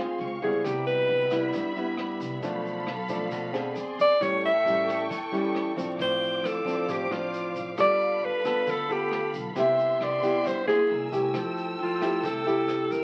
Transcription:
Already playing: D2 G#3 C4 G#4 F5 C6
0.00 F4
0.19 C#2 C4 F5 C#6, closed hi-hat
0.42 C#2 G3 B3 E4 G#4, kick, closed hi-hat
0.64 C2 C3 B3 G4 E5 B5, kick, cross-stick, closed hi-hat, shaker
0.87 B4, closed hi-hat, shaker
1.09 C2, closed hi-hat
1.30 G3 B3 E4, kick, cross-stick, shaker
1.53 G2, kick, closed hi-hat, shaker
1.75 G3 B3 E4, closed hi-hat, shaker
1.97 cross-stick, closed hi-hat
2.20 C2, kick, closed hi-hat, shaker
2.42 B1 B2 F3 A3 D4 A4 F5 B5, kick, closed hi-hat, shaker
2.65 closed hi-hat, shaker
2.86 B1, cross-stick, closed hi-hat
3.08 F3 A3 D4, kick, closed hi-hat, shaker
3.31 D2 B2, kick, closed hi-hat, shaker
3.53 C4 D4 G#4, cross-stick, shaker
3.75 E2 G#4 D5 C6, closed hi-hat, shaker
3.99 E2 D5, kick, closed hi-hat, shaker
4.20 A1 A2 G3 C#4 E4 A4 C#5 G5 C#6, kick, cross-stick, closed hi-hat, shaker
4.43 E5, closed hi-hat, shaker
4.65 A1 G3 C#4 E4, closed hi-hat, shaker
4.88 kick, cross-stick, shaker
5.10 E2 E3, kick, closed hi-hat, shaker
5.32 G3 C#4 E4, closed hi-hat, shaker
5.55 cross-stick, closed hi-hat
5.76 A1 F3 C4 D4, kick, closed hi-hat, shaker
5.98 A1 A2 C5 F5 D6, kick, closed hi-hat, shaker
6.22 closed hi-hat, shaker
6.43 A1 A4, cross-stick, closed hi-hat, shaker
6.65 F3 C4 D4, kick, closed hi-hat, shaker
6.88 A1 A2 G4, kick, closed hi-hat, shaker
7.10 F3 C4 D4 F4, cross-stick, closed hi-hat, shaker
7.34 closed hi-hat, shaker
7.55 A1, kick, closed hi-hat, shaker
7.78 G1 G3 B3 F4 A4 D5 B5, kick, cross-stick, closed hi-hat, shaker
8.00 shaker
8.21 G1 B4, closed hi-hat
8.44 B3 F4 A4, kick, cross-stick, shaker
8.66 D2 D3 A4, kick, closed hi-hat, shaker
8.89 B3 F4 G4 A4, closed hi-hat, shaker
9.12 cross-stick, closed hi-hat
9.34 B1, kick, closed hi-hat, shaker
9.55 C2 C3 B3 E4 G4 E5 C6, kick, closed hi-hat, shaker
9.78 closed hi-hat, shaker
10.00 C2 D5, cross-stick, closed hi-hat
10.22 B3 E4 G4, kick, closed hi-hat, shaker
10.44 G2 C5, kick, closed hi-hat, shaker
10.67 A#3 E4 G#4, cross-stick, shaker
10.89 C2 A#4 G#5 E6, closed hi-hat
11.12 C2 A3 E4 G4, kick, closed hi-hat, shaker
11.34 F2 F3 A4 G5, kick, cross-stick, closed hi-hat, shaker
11.57 closed hi-hat, shaker
11.78 F2, closed hi-hat
11.83 F4
12.01 A3 E4 G4, kick, cross-stick, closed hi-hat, shaker
12.23 C2 C3 A4, kick, closed hi-hat, shaker
12.46 A3 E4 G4, closed hi-hat, shaker
12.68 cross-stick, closed hi-hat, shaker
12.90 F2 A#4, kick, closed hi-hat, shaker

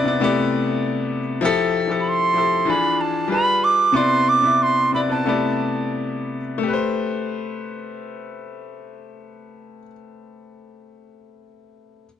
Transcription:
Already playing: C3 B3 E4 D5
0.04 C3 B3 E4 D5
0.20 C3 A3 B3 E4 G4
0.24 D5
1.41 F3 E4 G4
1.45 A4
1.87 F3 E4 G4
1.91 A4
2.00 B5
2.08 C6
2.34 F3 E4 G4
2.38 A4
2.65 E3 D4 F4
2.69 G#4 B5
3.01 A5
3.28 G3 F4 G#4
3.32 B4 B5
3.64 D6
3.92 C3 B3 E4 C6
3.96 D5
4.29 D6
4.41 C3 B3 E4
4.45 E5
4.63 C6
4.92 C3 B3 E4 D5 B5
5.08 C3 B3 E4 D5 A5
5.25 C3 A3 B3 E4 G4 D5
6.58 A3
6.63 G4
6.68 B4
6.73 C5

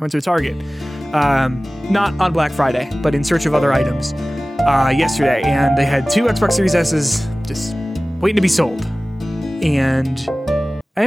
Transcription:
0.38 D2 D3
0.80 D3 A3 D4 F4
1.01 D4 F4
1.22 A1 A2
1.64 D3 A3 D4 F4
1.84 D4 F4
2.06 D2 D3
2.48 D3 A3 D4 F4
2.69 D4 F4
2.91 A1 A2
3.33 D3 A3 D4 F4
3.54 D4 F4 C5
3.74 D2 D3 D5
4.17 D3 A3 D4 F4
4.37 D4 F4
4.59 A1 A2 F5
4.81 G5
5.01 D3 A3 D4 F4 A5
5.21 D4 F4 F5
5.43 D2 D3 G5
5.55 G5
5.63 F5
5.86 D3 A3 D4 F4
6.06 D4 F4 D5
6.27 A1 A2
6.49 C5
6.67 D3 A3 D4 D5
6.71 F4
7.12 A1 A2
7.54 E3 A3 C#4 E4
7.95 E2
8.37 E3 A3 C#4 E4
8.79 A1 A2
9.20 E3 A3 C#4 E4
9.41 C#4 E4
9.62 E2 A#2
10.05 C#3
10.28 C5
10.47 D2 D3 D5

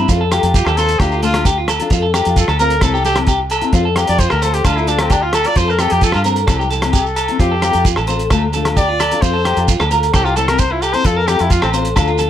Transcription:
0.09 F2 C4 F4 A4, kick, closed hi-hat, shekere
0.21 A4
0.31 F4 G4 A4, cross-stick, closed hi-hat, low agogo, shekere
0.43 F2 F4 A4, closed hi-hat, shekere
0.54 F4 G4, kick, closed hi-hat, shekere
0.65 D#2 A4, cross-stick, low agogo, shekere
0.77 C4 F4 A4 C5, closed hi-hat, shekere
0.89 closed hi-hat, shekere
0.99 D2 D4 F4 G4 A4, muted steel-string acoustic guitar stroke, muted clean electric guitar stroke, kick, cross-stick, closed hi-hat, low agogo, shekere
1.12 F4, shekere
1.22 A3 D4 F4 A4, closed hi-hat, shekere
1.34 D4 F4 A4, cross-stick, closed hi-hat, low agogo
1.45 G4, kick, closed hi-hat, shekere
1.58 F4
1.68 A4, cross-stick, closed hi-hat, low agogo, shekere
1.80 D4 F4 A4, closed hi-hat, shekere
1.90 F2 F4 A4, muted steel-string acoustic guitar stroke, kick, closed hi-hat, shekere
2.02 A4
2.14 C4 F4 G4 A4, cross-stick, closed hi-hat, low agogo, shekere
2.25 F2 F4 A4, closed hi-hat, shekere
2.36 F4 A4, kick, closed hi-hat, shekere
2.48 D2 A4, cross-stick, low agogo, shekere
2.59 C4 F4 A4 A#4, closed hi-hat, shekere
2.70 closed hi-hat, shekere
2.81 C2 G3 C4 E4 A4, kick, cross-stick, closed hi-hat, low agogo, shekere
2.94 G4, shekere
3.04 G3 C4 E4 G4 A4, closed hi-hat, shekere
3.15 C4 E4, cross-stick, closed hi-hat, low agogo
3.27 G4, kick, closed hi-hat, shekere
3.40 muted clean electric guitar stroke
3.50 A4, closed hi-hat, low agogo, shekere
3.61 C4 E4, closed hi-hat, shekere
3.73 F2 C4 F4 A4, kick, closed hi-hat, shekere
3.85 A4
3.96 C4 F4 G4 A4, cross-stick, closed hi-hat, low agogo, shekere
4.07 F2 F4 A4 D5, closed hi-hat, shekere
4.19 F4 C5, kick, closed hi-hat, shekere
4.30 D2 A4 A#4, cross-stick, low agogo, shekere
4.42 C4 F4 A4 C5, closed hi-hat, shekere
4.54 G4, closed hi-hat, shekere
4.65 D2 D4 F4 A4, kick, cross-stick, closed hi-hat, low agogo, shekere
4.77 E4 F4, shekere
4.87 D4 F4 A4, closed hi-hat, shekere
4.99 C4 F4 A4, cross-stick, closed hi-hat, low agogo
5.10 D4 G4, kick, closed hi-hat, shekere
5.22 F4
5.33 A4, cross-stick, closed hi-hat, low agogo, shekere
5.44 F4 A4 D5, closed hi-hat, shekere
5.55 F2 C4 F4 A4 C5, muted steel-string acoustic guitar stroke, kick, closed hi-hat, shekere
5.68 A4 A#4, shekere
5.79 C4 F4 G4 A4, cross-stick, closed hi-hat, low agogo, shekere
5.90 F2 F4 G4 A4, closed hi-hat, shekere
6.01 F4 A4, kick, closed hi-hat, shekere
6.12 G2 F4 A4, cross-stick, low agogo, shekere
6.24 C4 A4 A#4, closed hi-hat, shekere
6.36 closed hi-hat, shekere
6.47 C2 G3 C4 E4 A4, kick, cross-stick, closed hi-hat, low agogo, shekere
6.59 G4, shekere
6.70 G3 E4 A4, closed hi-hat, shekere
6.82 C4 E4, cross-stick, closed hi-hat, low agogo, shekere
6.93 G4 A4, kick, closed hi-hat, shekere
7.06 shekere
7.16 A4, closed hi-hat, low agogo, shekere
7.28 C4 E4, closed hi-hat
7.39 F2 C4 F4 G4, muted steel-string acoustic guitar stroke, kick, closed hi-hat, shekere
7.51 A4
7.62 C4 F4 G4 A4, cross-stick, closed hi-hat, low agogo, shekere
7.73 F2 F4 A4, closed hi-hat, shekere
7.85 F4, kick, closed hi-hat, shekere
7.96 A1 A4, cross-stick, low agogo, shekere
8.07 C4 F4 A4 C5, closed hi-hat, shekere
8.19 closed hi-hat, shekere
8.30 D2 A3 F4 A4, muted steel-string acoustic guitar stroke, kick, cross-stick, closed hi-hat, low agogo, shekere
8.53 A3 D4 F4 A4, closed hi-hat, shekere
8.65 D4 F4 A4, cross-stick, closed hi-hat, low agogo
8.77 G4 D5, kick, closed hi-hat, shekere
8.89 F4
9.00 A4, cross-stick, closed hi-hat, low agogo, shekere
9.12 D4 F4 A4, closed hi-hat, shekere
9.22 F2 C4 F4 A4 C5, kick, closed hi-hat, shekere
9.33 A4
9.45 C4 F4 G4 A4, cross-stick, closed hi-hat, low agogo
9.57 F2 F4 A4, closed hi-hat, shekere
9.68 F4, kick, closed hi-hat, shekere
9.80 D2 A4, cross-stick, low agogo, shekere
9.91 F4 A4 A#4, muted steel-string acoustic guitar stroke, closed hi-hat, shekere
10.03 closed hi-hat, shekere
10.14 C2 G3 C4 E4 G4 A4, kick, cross-stick, closed hi-hat, low agogo, shekere
10.25 F4 G4, shekere
10.36 G3 C4 E4 A4, closed hi-hat, shekere
10.48 C4 E4 A#4, cross-stick, closed hi-hat, low agogo
10.59 C5, muted clean electric guitar stroke, kick, closed hi-hat, shekere
10.71 E4 F4
10.82 G4 A4, closed hi-hat, low agogo, shekere
10.93 C4 E4 C5, closed hi-hat, shekere
11.04 F2 C4 F4 A4, muted clean electric guitar stroke, kick, closed hi-hat, shekere
11.16 A4 A#4
11.28 C4 F4 G4 A4, cross-stick, closed hi-hat, low agogo, shekere
11.39 F2 E4 F4 A4, closed hi-hat, shekere
11.50 F4, kick, closed hi-hat, shekere
11.62 A1 C4 A4, cross-stick, low agogo, shekere
11.73 C4 F4 A4 C5, closed hi-hat, shekere
11.85 closed hi-hat, shekere
11.96 D2 D4 F4 A4, kick, cross-stick, closed hi-hat, low agogo, shekere
12.07 F4, shekere
12.18 D4 F4 A4, closed hi-hat, shekere

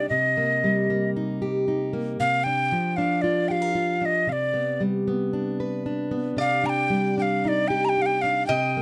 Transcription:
Already playing: G4
0.09 C3 D#5
0.37 A#3
0.64 G3
0.90 A#3
1.16 D#4
1.42 G4
1.68 D#4
1.93 A#3
2.20 C3 F5
2.44 D4 G5
2.72 F3
2.97 D4 F5
3.22 F4 D5
3.48 G4 F5 G5
3.62 A#4
3.75 F4
4.01 D4 F5
4.05 D#5
4.27 C3 F5
4.32 D5
4.54 B3
4.80 G3
5.08 B3
5.33 D4
5.60 B4
5.86 D4
6.11 B3
6.37 C3 D5 F5
6.64 D4 A#5
6.69 G5
6.90 G3
7.18 D4 G5
7.22 F5
7.44 D#4 D5 F5
7.68 G4 G5
7.85 A#5
7.89 G5
7.97 D#4
8.02 F5
8.06 G5
8.22 D4 F5
8.46 C3 D#5 G5
8.77 A#3

